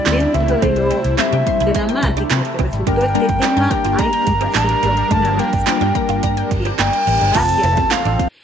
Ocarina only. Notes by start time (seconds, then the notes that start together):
Already playing: D5
0.34 E5
0.63 C5
1.19 E5
2.87 G5
3.99 A#5
4.56 A#5
5.12 A5
5.39 G5
6.79 G5
7.36 A5
7.91 F5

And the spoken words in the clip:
Dentro de lo mm, dramático que resultó este tema, hay un pasito, un avance que va hacia la luz.